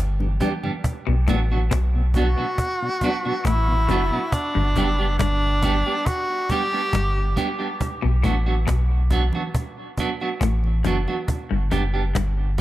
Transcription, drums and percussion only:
0.20 high conga
0.41 cajon bass, high conga
0.64 cajon slap, high conga
0.84 cajon bass, low conga
1.28 cajon bass
1.50 cajon slap
1.71 cajon bass, cajon slap
2.14 cajon bass
2.37 cajon slap
2.58 cajon bass
3.01 cajon bass
3.24 cajon slap
3.45 cajon bass, cajon slap
3.89 cajon bass
4.13 cajon slap
4.32 cajon bass
4.76 cajon bass
4.98 cajon slap
5.19 cajon bass, cajon slap
5.62 cajon bass
5.85 cajon slap
6.06 cajon bass
6.49 cajon bass
6.72 cajon slap
6.93 cajon bass, cajon slap
7.37 cajon bass
7.61 cajon slap
7.81 cajon bass, low conga
8.24 cajon bass, low conga
8.46 cajon slap
8.68 cajon bass, cajon slap
9.10 cajon bass, high conga, low conga
9.33 cajon slap, high conga
9.54 cajon bass, low conga
9.97 cajon bass, low conga
10.20 cajon slap
10.41 cajon bass, cajon slap
10.64 high conga
10.84 cajon bass, high conga
11.08 cajon slap, high conga
11.28 cajon bass, low conga
11.71 cajon bass, low conga
11.94 cajon slap
12.15 cajon bass, cajon slap

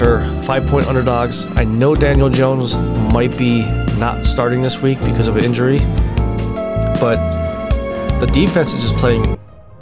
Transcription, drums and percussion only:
0.04 kick, closed hi-hat, muted conga, low conga
0.24 muted conga
0.43 closed hi-hat
0.81 snare, closed hi-hat
1.01 muted conga, high conga
1.19 closed hi-hat
1.39 high conga
1.57 kick, closed hi-hat
1.78 muted conga
1.95 kick, closed hi-hat
2.15 kick
2.33 snare, closed hi-hat
2.53 high conga
2.73 open hi-hat, low conga
3.10 kick, closed hi-hat, low conga
3.30 snare
3.49 closed hi-hat
3.88 snare, closed hi-hat
4.07 muted conga, high conga
4.25 kick, closed hi-hat
4.46 high conga
4.64 closed hi-hat
4.84 muted conga
5.02 closed hi-hat
5.41 snare, closed hi-hat, muted conga
5.60 muted conga, high conga
5.79 kick, open hi-hat, low conga
5.98 kick
6.18 kick, closed hi-hat, muted conga, low conga
6.37 snare
6.56 closed hi-hat
6.95 snare, closed hi-hat, muted conga
7.14 high conga
7.32 closed hi-hat
7.53 high conga
7.71 kick, closed hi-hat, muted conga
8.09 kick, closed hi-hat
8.28 kick
8.47 snare, closed hi-hat
8.67 muted conga, high conga
8.86 open hi-hat, low conga
9.24 kick, closed hi-hat, muted conga, low conga

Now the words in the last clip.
are five point underdogs. I know Daniel Jones might be not starting this week because of an injury, but the defense is just playing